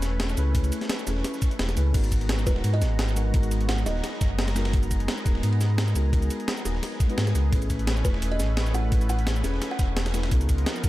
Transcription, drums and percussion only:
0.02 snare, closed hi-hat, ride, shaker
0.20 snare, closed hi-hat, ride
0.29 snare, shaker
0.37 closed hi-hat, ride, shaker
0.55 kick, closed hi-hat, ride
0.64 closed hi-hat, shaker
0.72 closed hi-hat, ride, shaker
0.81 snare, closed hi-hat
0.90 snare, closed hi-hat, ride
0.99 shaker
1.07 snare, closed hi-hat, ride, shaker
1.17 snare
1.24 snare, closed hi-hat, open hi-hat
1.34 snare, shaker
1.42 kick, snare, closed hi-hat, ride, shaker
1.51 closed hi-hat
1.59 snare, closed hi-hat, ride
1.69 snare, shaker
1.77 snare, closed hi-hat, ride, shaker
1.94 kick, closed hi-hat, crash, ride
2.04 closed hi-hat, shaker
2.12 kick, closed hi-hat, ride, shaker
2.21 closed hi-hat
2.29 snare, closed hi-hat, ride
2.38 snare, shaker
2.47 kick, snare, closed hi-hat, ride, shaker
2.56 snare
2.64 closed hi-hat, ride
2.74 ride
2.82 snare, closed hi-hat, ride, shaker
2.99 snare, closed hi-hat, ride
3.08 snare, shaker
3.17 closed hi-hat, ride, shaker
3.34 kick, closed hi-hat, ride
3.43 closed hi-hat, shaker
3.51 closed hi-hat, ride, shaker
3.61 closed hi-hat
3.69 snare, closed hi-hat, ride
3.78 shaker
3.86 snare, closed hi-hat, ride, shaker
3.96 snare
4.04 snare, closed hi-hat, ride
4.13 snare
4.21 kick, snare, closed hi-hat, ride, shaker
4.39 snare, closed hi-hat, ride
4.48 snare, ride, shaker
4.56 snare, closed hi-hat, ride, shaker
4.65 snare, ride
4.73 kick, closed hi-hat, ride
4.83 closed hi-hat, shaker
4.91 kick, closed hi-hat, ride, shaker
5.00 closed hi-hat
5.08 snare, closed hi-hat, ride
5.18 snare, shaker
5.26 kick, snare, closed hi-hat, ride, shaker
5.35 snare
5.43 closed hi-hat, ride
5.53 ride
5.61 snare, closed hi-hat, ride, shaker
5.78 snare, closed hi-hat, ride
5.88 snare, shaker
5.96 closed hi-hat, ride, shaker
6.13 kick, closed hi-hat, ride
6.22 closed hi-hat, shaker
6.30 closed hi-hat, ride, shaker
6.40 closed hi-hat
6.48 snare, closed hi-hat, ride
6.57 shaker
6.65 snare, closed hi-hat, ride, shaker
6.75 snare
6.83 snare, closed hi-hat, open hi-hat
6.92 snare
7.00 kick, snare, closed hi-hat, ride, shaker
7.10 closed hi-hat
7.18 snare, closed hi-hat, ride
7.27 snare, shaker
7.35 snare, closed hi-hat, ride, shaker
7.53 kick, closed hi-hat, ride
7.62 closed hi-hat, shaker
7.70 kick, closed hi-hat, ride, shaker
7.79 closed hi-hat
7.87 snare, closed hi-hat, ride
7.97 snare, shaker
8.05 kick, snare, closed hi-hat, ride, shaker
8.14 snare
8.22 closed hi-hat, ride
8.32 ride
8.40 snare, closed hi-hat, ride, shaker
8.57 snare, closed hi-hat, ride
8.66 snare, shaker
8.74 closed hi-hat, ride, shaker
8.92 kick, closed hi-hat, ride
9.01 closed hi-hat, shaker
9.09 closed hi-hat, ride, shaker
9.19 closed hi-hat
9.27 snare, closed hi-hat, ride
9.36 shaker
9.44 snare, closed hi-hat, ride, shaker
9.54 snare
9.62 snare, closed hi-hat, ride
9.71 snare
9.79 kick, snare, closed hi-hat, ride, shaker
9.97 snare, closed hi-hat, ride
10.06 snare, ride, shaker
10.14 snare, closed hi-hat, ride, shaker
10.23 snare, ride
10.31 kick, closed hi-hat, ride
10.41 closed hi-hat, shaker
10.49 kick, closed hi-hat, ride, shaker
10.58 closed hi-hat
10.66 snare, closed hi-hat, ride
10.76 snare, shaker
10.84 kick, snare, closed hi-hat, ride, shaker

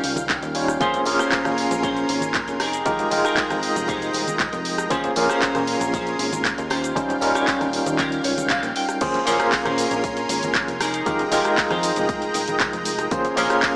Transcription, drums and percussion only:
0.04 open hi-hat, tambourine
0.16 closed hi-hat, tambourine, high conga, shaker
0.29 kick, clap, closed hi-hat, tambourine, shaker
0.43 closed hi-hat, tambourine, shaker
0.55 open hi-hat, tambourine
0.68 cross-stick, closed hi-hat, tambourine, shaker
0.81 kick, closed hi-hat, tambourine, high conga, shaker
0.93 closed hi-hat, tambourine, low conga, shaker
1.05 open hi-hat, tambourine
1.19 cross-stick, closed hi-hat, tambourine, shaker
1.32 kick, clap, closed hi-hat, tambourine, shaker
1.45 cross-stick, closed hi-hat, tambourine, high conga, shaker
1.58 open hi-hat, tambourine
1.71 closed hi-hat, tambourine, low conga, shaker
1.83 kick, closed hi-hat, tambourine, shaker
1.96 closed hi-hat, tambourine, shaker
2.09 open hi-hat, tambourine
2.21 closed hi-hat, tambourine, high conga, shaker
2.34 kick, clap, closed hi-hat, tambourine, shaker
2.47 closed hi-hat, tambourine, shaker
2.60 cross-stick, open hi-hat, tambourine
2.73 closed hi-hat, tambourine, shaker
2.86 kick, closed hi-hat, tambourine, high conga, shaker
2.99 closed hi-hat, tambourine, low conga, shaker
3.11 open hi-hat, tambourine
3.25 cross-stick, closed hi-hat, tambourine, shaker
3.37 kick, clap, closed hi-hat, tambourine, shaker
3.50 cross-stick, closed hi-hat, tambourine, high conga, shaker
3.63 open hi-hat, tambourine
3.75 closed hi-hat, tambourine, low conga, shaker
3.88 kick, closed hi-hat, tambourine, shaker
4.01 closed hi-hat, tambourine, shaker
4.13 open hi-hat, tambourine
4.27 closed hi-hat, tambourine, high conga, shaker
4.39 kick, clap, closed hi-hat, tambourine, shaker
4.52 closed hi-hat, tambourine, shaker
4.65 open hi-hat, tambourine
4.78 cross-stick, closed hi-hat, tambourine, shaker
4.91 kick, closed hi-hat, tambourine, high conga, shaker
5.04 closed hi-hat, tambourine, low conga, shaker
5.16 open hi-hat, tambourine
5.30 cross-stick, tambourine, shaker
5.42 kick, clap, closed hi-hat, tambourine, shaker
5.55 cross-stick, closed hi-hat, tambourine, high conga, shaker
5.67 open hi-hat, tambourine
5.80 closed hi-hat, tambourine, low conga, shaker
5.94 kick, closed hi-hat, tambourine, shaker
6.06 closed hi-hat, tambourine, shaker
6.19 open hi-hat, tambourine
6.32 closed hi-hat, tambourine, high conga, shaker
6.45 kick, clap, closed hi-hat, tambourine, shaker
6.58 closed hi-hat, tambourine, shaker
6.70 cross-stick, open hi-hat, tambourine
6.83 closed hi-hat, tambourine, shaker
6.96 kick, closed hi-hat, tambourine, high conga, shaker
7.09 closed hi-hat, tambourine, low conga, shaker
7.21 open hi-hat, tambourine
7.34 cross-stick, closed hi-hat, tambourine, shaker
7.47 kick, clap, closed hi-hat, tambourine, shaker
7.61 cross-stick, closed hi-hat, tambourine, high conga, shaker
7.73 open hi-hat, tambourine
7.86 closed hi-hat, tambourine, low conga, shaker
7.99 kick, clap, closed hi-hat, tambourine, shaker
8.12 closed hi-hat, tambourine, shaker
8.24 open hi-hat, tambourine
8.37 closed hi-hat, tambourine, high conga, shaker
8.50 kick, clap, closed hi-hat, tambourine, shaker
8.63 closed hi-hat, tambourine, shaker
8.76 open hi-hat, tambourine
8.89 cross-stick, closed hi-hat, tambourine, shaker
9.01 kick, closed hi-hat, crash, tambourine, high conga, shaker
9.14 closed hi-hat, tambourine, low conga, shaker
9.27 open hi-hat, tambourine, shaker
9.40 cross-stick, closed hi-hat, tambourine, shaker
9.52 kick, clap, open hi-hat, tambourine, shaker
9.65 cross-stick, closed hi-hat, tambourine, high conga, shaker
9.78 open hi-hat, tambourine, shaker
9.91 closed hi-hat, tambourine, low conga, shaker
10.04 kick, closed hi-hat, tambourine, shaker
10.17 closed hi-hat, tambourine, shaker
10.29 open hi-hat, tambourine, shaker
10.43 closed hi-hat, tambourine, high conga, shaker
10.55 kick, clap, closed hi-hat, tambourine, shaker
10.68 closed hi-hat, tambourine, shaker
10.80 cross-stick, open hi-hat, tambourine, shaker
10.94 closed hi-hat, tambourine, shaker
11.06 kick, closed hi-hat, tambourine, high conga, shaker
11.19 closed hi-hat, tambourine, low conga, shaker
11.32 open hi-hat, tambourine, shaker
11.44 cross-stick, closed hi-hat, tambourine, shaker
11.57 kick, clap, open hi-hat, tambourine, shaker
11.70 cross-stick, closed hi-hat, tambourine, high conga, shaker
11.83 open hi-hat, tambourine, shaker
11.96 closed hi-hat, tambourine, low conga, shaker
12.09 kick, closed hi-hat, tambourine, shaker
12.22 closed hi-hat, tambourine, shaker
12.34 open hi-hat, tambourine, shaker
12.48 closed hi-hat, tambourine, high conga, shaker
12.60 kick, clap, closed hi-hat, tambourine, shaker
12.73 closed hi-hat, tambourine, shaker
12.85 open hi-hat, tambourine, shaker
12.99 cross-stick, closed hi-hat, tambourine, shaker
13.11 kick, closed hi-hat, tambourine, high conga, shaker
13.25 closed hi-hat, tambourine, low conga, shaker
13.37 open hi-hat, tambourine, shaker
13.50 cross-stick, closed hi-hat, tambourine, shaker
13.62 kick, clap, open hi-hat, tambourine, shaker

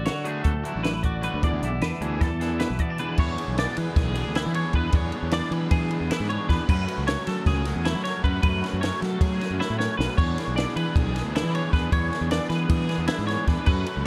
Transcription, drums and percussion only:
0.05 snare, closed hi-hat
0.25 closed hi-hat
0.44 kick, closed hi-hat
0.65 closed hi-hat
0.84 snare, closed hi-hat
1.03 kick, closed hi-hat
1.23 closed hi-hat
1.43 kick, closed hi-hat
1.63 closed hi-hat
1.81 snare, closed hi-hat
2.02 closed hi-hat
2.21 kick, snare, closed hi-hat
2.41 snare, closed hi-hat
2.60 snare, closed hi-hat
2.79 kick, closed hi-hat
2.98 closed hi-hat
3.18 kick, crash
3.38 ride
3.58 snare, ride
3.77 ride
3.96 kick, snare, ride
4.15 ride
4.35 snare, ride
4.54 ride
4.73 kick, ride
4.92 kick, ride
5.12 ride
5.31 snare, ride
5.52 ride
5.71 kick, ride
5.91 ride
6.11 snare, ride
6.30 ride
6.49 kick, snare, ride
6.69 kick, crash
6.88 ride
7.08 snare, ride
7.27 snare, ride
7.46 kick, snare, ride
7.65 snare, ride
7.85 snare, ride
8.05 snare, ride
8.24 kick, ride
8.43 kick, ride
8.64 snare, ride
8.83 snare, ride
9.02 snare, ride
9.21 kick, ride
9.41 snare, ride
9.61 snare
9.80 snare
10.00 snare
10.18 kick, crash
10.38 snare, ride
10.57 snare, ride
10.77 ride
10.96 kick, ride
11.16 snare, ride
11.36 snare, ride
11.55 ride
11.73 kick, snare, ride
11.92 kick, ride
12.13 snare, ride
12.31 snare, ride
12.50 snare, ride
12.69 kick, ride
12.89 snare, ride
13.08 snare, ride
13.28 snare, ride
13.47 kick, snare, ride
13.66 kick, crash
13.86 ride

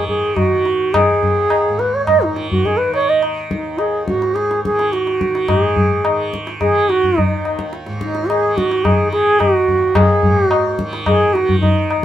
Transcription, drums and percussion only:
0.08 tabla ge
0.37 tabla na, tabla ge
0.65 tabla te
0.94 tabla na, tabla ge
1.23 tabla ge
1.50 tabla na
1.79 tabla te
2.07 tabla na, tabla ge
2.36 tabla te
2.52 tabla ge
2.65 tabla tin, tabla ge
2.94 tabla na
3.23 tabla na
3.51 tabla ke
3.79 tabla na
4.08 tabla ke
4.22 tabla te
4.36 tabla te
4.51 tabla te
4.65 tabla ke
4.79 tabla te
4.93 tabla te
5.07 tabla te
5.21 tabla ke
5.35 tabla te
5.48 tabla na, tabla ge
5.76 tabla ge
6.05 tabla na
6.33 tabla ke
6.47 tabla te
6.61 tabla na, tabla ge
6.89 tabla te
7.03 tabla ge
7.18 tabla tin, tabla ge
7.45 tabla na
7.59 tabla ke
7.73 tabla te
7.86 tabla te
8.01 tabla ke
8.15 tabla te
8.30 tabla na
8.58 tabla ke
8.71 tabla te
8.85 tabla na, tabla ge
9.13 tabla te
9.40 tabla na, tabla ge
9.68 tabla ge
9.95 tabla na, tabla ge
10.23 tabla ge
10.51 tabla na
10.79 tabla ke
10.93 tabla te
11.06 tabla na, tabla ge
11.35 tabla te
11.49 tabla ge
11.63 tabla tin, tabla ge
11.91 tabla na

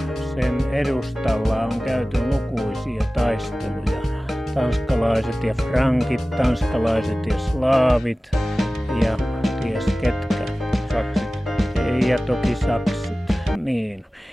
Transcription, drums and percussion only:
0.16 closed hi-hat
0.42 kick, cross-stick, closed hi-hat
0.59 kick, closed hi-hat
0.85 cross-stick, closed hi-hat
1.02 closed hi-hat
1.28 kick, cross-stick, closed hi-hat
1.45 kick, closed hi-hat
1.71 cross-stick, closed hi-hat
1.88 closed hi-hat
2.14 kick, cross-stick, closed hi-hat
2.32 kick, closed hi-hat
2.57 cross-stick, closed hi-hat
2.75 closed hi-hat
3.00 kick, cross-stick, closed hi-hat
3.17 kick, closed hi-hat
3.44 cross-stick, closed hi-hat
3.60 closed hi-hat
3.87 kick, cross-stick, closed hi-hat
4.04 kick, closed hi-hat
4.29 cross-stick, closed hi-hat
4.47 closed hi-hat
4.72 kick, cross-stick, closed hi-hat
4.89 kick, closed hi-hat
5.15 cross-stick, closed hi-hat
5.32 closed hi-hat
5.59 kick, cross-stick, closed hi-hat
5.76 kick, closed hi-hat
6.01 cross-stick, closed hi-hat
6.18 closed hi-hat
6.44 kick, cross-stick, closed hi-hat
6.61 kick, closed hi-hat
6.87 cross-stick, closed hi-hat
7.04 closed hi-hat
7.30 kick, cross-stick, closed hi-hat
7.47 kick, closed hi-hat
7.73 cross-stick, closed hi-hat
7.90 kick, crash
8.33 kick, crash
8.59 snare, ride bell
8.75 ride bell
9.01 kick, snare, ride bell
9.19 kick, ride bell
9.44 snare, ride bell
9.62 ride bell
9.87 kick, snare, ride bell
10.04 kick, ride bell
10.30 snare, ride bell
10.47 ride bell
10.73 kick, snare, ride bell
10.90 kick, ride bell
11.16 snare, ride bell
11.33 ride bell
11.58 kick, snare, ride bell
11.76 kick, ride bell
12.01 snare, ride bell
12.17 ride bell
12.44 kick, snare, ride bell
12.61 kick, ride bell
12.87 snare, ride bell
13.04 ride bell
13.29 kick, snare, ride bell
13.46 kick, ride bell

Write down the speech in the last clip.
sen edustalla on käyty lukuisia taisteluja. Tanskalaiset ja frankit, tanskalaiset ja slaavit ja ties ketkä. Saksit. Ja toki saksit, niin.